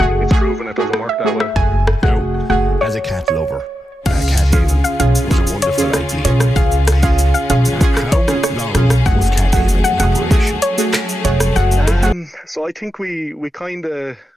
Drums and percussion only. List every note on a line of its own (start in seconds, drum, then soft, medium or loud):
0.31 kick loud
0.93 cross-stick medium
1.40 cross-stick medium
1.56 kick loud
1.87 cross-stick loud
2.03 kick medium
4.06 kick loud
4.06 crash medium
4.06 shaker medium
4.22 shaker medium
4.37 closed hi-hat medium
4.37 shaker medium
4.53 kick medium
4.53 shaker medium
4.68 shaker medium
4.84 shaker soft
5.00 closed hi-hat medium
5.00 shaker soft
5.15 shaker medium
5.31 kick loud
5.31 shaker medium
5.47 shaker medium
5.62 closed hi-hat medium
5.62 shaker soft
5.78 shaker medium
5.93 cross-stick medium
5.93 shaker medium
6.09 shaker soft
6.25 closed hi-hat medium
6.25 shaker medium
6.40 cross-stick medium
6.40 shaker medium
6.56 kick loud
6.56 shaker medium
6.72 shaker medium
6.87 cross-stick loud
6.87 closed hi-hat medium
6.87 shaker medium
7.03 kick medium
7.03 shaker medium
7.19 shaker medium
7.34 shaker soft
7.50 closed hi-hat medium
7.50 shaker medium
7.65 shaker medium
7.81 kick loud
7.81 shaker medium
7.97 cross-stick medium
7.97 shaker medium
8.12 kick medium
8.12 closed hi-hat medium
8.12 shaker soft
8.28 cross-stick medium
8.28 shaker medium
8.44 cross-stick medium
8.44 shaker medium
8.59 shaker soft
8.75 cross-stick medium
8.75 closed hi-hat medium
8.75 shaker medium
8.90 cross-stick medium
8.90 shaker medium
9.06 kick loud
9.06 shaker medium
9.21 shaker medium
9.38 closed hi-hat medium
9.38 shaker medium
9.53 kick medium
9.53 shaker medium
9.68 shaker medium
9.84 shaker medium
10.00 closed hi-hat medium
10.00 shaker medium
10.15 shaker medium
10.31 kick loud
10.31 shaker medium
10.47 shaker medium
10.62 closed hi-hat medium
10.62 shaker soft
10.78 shaker medium
10.93 cross-stick medium
10.93 clap medium
10.93 shaker medium
11.09 shaker medium
11.25 closed hi-hat medium
11.25 shaker medium
11.40 cross-stick medium
11.40 shaker medium
11.56 shaker medium
11.72 shaker medium
11.87 cross-stick loud
11.87 closed hi-hat medium
11.87 shaker medium
12.03 shaker medium